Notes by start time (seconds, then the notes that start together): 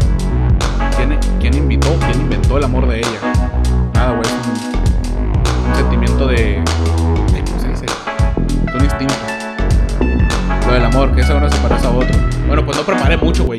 Already playing: F#1 A3 C#4 E4 F#4
0.01 kick, closed hi-hat
0.19 closed hi-hat
0.31 B1
0.50 F#1, kick
0.62 clap, closed hi-hat
0.80 A3 C#4 E4 G#4
0.92 cross-stick, closed hi-hat
1.22 closed hi-hat
1.41 C#2
1.53 closed hi-hat
1.83 clap, closed hi-hat
2.01 E1 A3 C#4 E4 G#4, cross-stick, closed hi-hat
2.13 closed hi-hat
2.32 cross-stick
2.44 E1, kick, closed hi-hat
2.62 closed hi-hat
2.74 B1
3.04 clap, closed hi-hat
3.22 B3 D#4 F#4 G#4
3.34 kick, closed hi-hat
3.53 B1
3.65 closed hi-hat
3.95 B3 D#4 F#4 G#4, kick, closed hi-hat
4.25 clap, closed hi-hat
4.43 closed hi-hat
4.55 closed hi-hat
4.58 closed hi-hat
4.62 closed hi-hat
4.65 closed hi-hat
4.71 E1, cross-stick, closed hi-hat
4.86 kick, closed hi-hat
5.04 closed hi-hat
5.16 G#1
5.34 B1, kick
5.46 clap, closed hi-hat
5.64 B1 B3 D#4 F#4 G#4
5.77 cross-stick, closed hi-hat
6.07 closed hi-hat
6.25 B1
6.37 kick, closed hi-hat
6.56 E2
6.67 clap, closed hi-hat
6.86 cross-stick, closed hi-hat
6.98 closed hi-hat
7.16 G#1, cross-stick
7.28 F#1, kick, closed hi-hat
7.46 closed hi-hat
7.59 E1
7.89 clap, closed hi-hat
8.07 A3 C#4 E4 G#4
8.19 kick, closed hi-hat
8.37 E1
8.49 closed hi-hat
8.67 E5
8.79 A3 C#4 E4 F#4, kick, closed hi-hat
9.10 clap, closed hi-hat
9.28 A5, closed hi-hat
9.40 A5, closed hi-hat
9.59 F#1, cross-stick
9.71 kick, closed hi-hat
9.89 closed hi-hat
10.01 B1 A5
10.19 F#1 A5, kick
10.31 clap, closed hi-hat
10.49 A3 C#4 E4 G#4
10.62 cross-stick, closed hi-hat
10.80 E5
10.92 closed hi-hat
11.10 C#2
11.22 F#5, closed hi-hat
11.53 clap, closed hi-hat
11.71 E1 A3 C#4 E4 G#4
11.83 cross-stick, closed hi-hat
12.01 E5, cross-stick
12.13 E1, kick, closed hi-hat
12.32 closed hi-hat
12.44 B1
12.74 clap, closed hi-hat
12.92 B3 D#4 F#4 G#4
12.98 closed hi-hat
13.04 kick
13.22 B1
13.34 closed hi-hat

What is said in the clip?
¿Quién, ¿Quién invitó? ¿Quién inventó el amor de ella? Nada, güey. Es un, un sentimiento de... Ay, ¿cómo se dice? Es un instinto. Lo del amor, que ese uno se parece a otro. Bueno, pues no preparé mucho, güey.